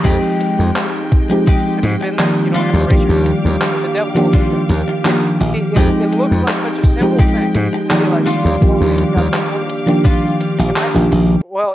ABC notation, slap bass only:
X:1
M:4/4
L:1/16
Q:1/4=84
K:Fdor
V:1 name="Slap bass" clef=bass
F,, z2 F,, z6 A,, z4 E,, | z E,, z E,, z6 E,, z3 B,,, z | F,, z2 F,, z6 A,, z4 E,, | z E,, z E,, z6 z B,,, z B,,, B,,, z |]